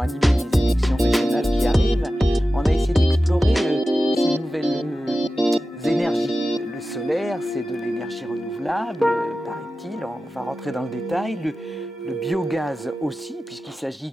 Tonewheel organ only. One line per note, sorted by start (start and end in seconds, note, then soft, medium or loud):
0.22 0.42 C4 medium
0.22 0.42 D4 medium
0.22 0.42 F4 medium
0.53 0.72 A#3 medium
0.53 0.72 D4 medium
0.53 0.72 F4 loud
0.99 1.40 A#3 medium
0.99 1.41 D4 medium
0.99 1.41 F4 medium
1.44 1.72 A#3 medium
1.44 1.72 D4 medium
1.44 1.72 F4 medium
1.74 1.93 A#3 medium
1.74 1.94 F4 medium
1.74 1.94 G4 loud
2.20 2.38 A#3 medium
2.20 2.39 F4 medium
2.20 2.39 G4 medium
2.65 2.84 A#3 medium
2.65 2.85 F4 medium
2.65 2.85 G4 medium
2.95 3.15 C4 loud
2.95 3.15 D#4 medium
2.95 3.15 G4 loud
3.42 3.83 C4 medium
3.42 3.83 D#4 medium
3.42 3.83 G4 medium
3.86 4.14 C4 medium
3.86 4.15 D#4 medium
3.86 4.15 G4 medium
4.16 4.36 C4 medium
4.16 4.36 D4 medium
4.16 4.36 F4 loud
4.63 4.81 C4 medium
4.63 4.81 D4 medium
4.63 4.81 F4 medium
5.07 5.27 C4 medium
5.07 5.27 D4 medium
5.07 5.27 F4 medium
5.38 5.57 A#3 medium
5.38 5.57 D4 medium
5.38 5.58 F4 loud
5.84 6.25 A#3 medium
5.84 6.25 D4 medium
5.84 6.26 F4 medium
6.28 6.57 A#3 medium
6.28 6.57 D4 medium
6.28 6.57 F4 medium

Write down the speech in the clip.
animer les élections régionales qui arrivent. On a essayé d'explorer ces nouvelles énergies. Le solaire, c'est de l'énergie renouvelable, paraît-il. On va rentrer dans le détail. Le, le biogaz aussi, puisqu'il s'agit